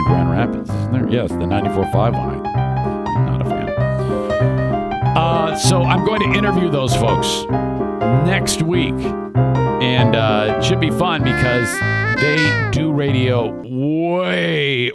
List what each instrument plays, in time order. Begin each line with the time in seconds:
0.06 grand piano C2 G#5
0.37 grand piano G#3 A#3 C4 E4
0.69 grand piano G#1
1.00 grand piano G#3 A#3 C4 E4
1.30 grand piano F2 F3
1.52 grand piano G5
1.61 grand piano G#3 D#4 F4 G4
1.65 grand piano F5
1.82 grand piano G5
1.92 grand piano C2
2.13 grand piano G#5
2.24 grand piano G#3 D#4 F4 G4
2.45 grand piano G#5
2.54 grand piano C2 G5
2.77 grand piano G#5
2.84 grand piano G#3 D#4 F4 G4
3.06 grand piano A#5
3.15 grand piano C2
3.45 grand piano G#3 D#4 F4 G4
3.50 grand piano F5
3.67 grand piano D5
3.77 grand piano C2 D#5
3.99 grand piano G4
4.08 grand piano G#3 D#4 F4 G4
4.12 grand piano C5
4.30 grand piano D#5
4.40 grand piano C2 C3 D5
4.58 grand piano D#5
4.70 grand piano G#3 D#4 F4 G4 F5
4.91 grand piano G5
5.01 grand piano C2
5.06 grand piano G#5
5.22 grand piano C5
5.31 grand piano G#3 D#4 F4 G4 D#5
5.52 grand piano G5
5.64 grand piano C2 C3 G#5
5.84 grand piano A5
5.94 grand piano G#3 D#4 F4 G4 A#5
6.17 grand piano C6
6.24 grand piano C2 C3
6.31 grand piano D6
6.46 grand piano G#5
6.55 grand piano G#3 D#4 F4 G4
6.87 grand piano C2 F5
6.92 grand piano F4 G#4 C5
7.08 grand piano A#4 A#5
7.17 grand piano G#3 D#4 F4 G4
7.49 grand piano C2 C3 G#4 D#5 G#5
7.53 grand piano F5
7.79 grand piano G#3 D#4 F4 G4
8.01 grand piano F4 G#4 C5 F5
8.12 grand piano C2
8.41 grand piano G#3 D#4 F4 G4
8.73 grand piano C2 C3
9.03 grand piano G#3 D#4 F4 G4
9.35 grand piano C2 C3 F4 G#4 C5 F5
9.55 grand piano A#4 A#5
9.66 grand piano G#3 D#4 F4 G4
9.97 grand piano A1 C#3 A4 C#5 E5 A5
10.28 grand piano A3 C#4 G4
10.48 grand piano G4 C#5 E5 G5
10.58 grand piano E1
10.89 grand piano A3 C#4 G4
11.19 grand piano D2 D3, muted trumpet F4
11.50 grand piano F3 C4 D4
11.74 muted trumpet G4
11.81 grand piano A1
12.05 muted trumpet A4
12.13 grand piano F3 C4 D4, muted trumpet C5
12.37 muted trumpet B4
12.44 grand piano A1
12.76 grand piano F3 C4 D4
13.08 grand piano A1
13.38 grand piano F3 C4 D4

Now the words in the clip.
Grand Rapids, isn't there? Yes, the 94.5 one. I'm not a fan. Uh, so I'm going to interview those folks next week. And uh, it should be fun because they do radio way,